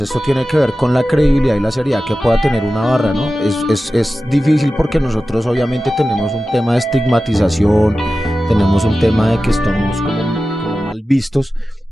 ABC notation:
X:1
M:12/8
L:1/8
Q:3/8=66
K:Emix
V:1 name="Grand piano"
z12 | z12 | [DFGB] [DFGB] [DFGB] [DFGB] [DFGB] [DFGB] [DFGd] [DFGB] [DFGB] [DFGd] [DFGB] [DFGB] |]
V:2 name="Overdriven electric guitar"
B6 E =G E D D2 | z6 e =g e g e e | z2 B2 E B, =G, D2 E3 |]
V:3 name="Tonewheel organ"
[=F,,A,^D=G] [E,,^G,=D^f]8- [E,,G,Df]3 | [A,,B,C=G]12 | [A,^D=G] [B,=DF]8- [B,DF]3 |]
V:4 name="Fingered electric bass" clef=bass
z12 | z12 | E,,3 E,,2 E,, B,,,2 B,,, E,3 |]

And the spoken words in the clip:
Esto tiene que ver con la credibilidad y la seriedad que pueda tener una barra, ¿no? Es, es, es difícil porque nosotros obviamente tenemos un tema de estigmatización, tenemos un tema de que estamos como, como mal vistos.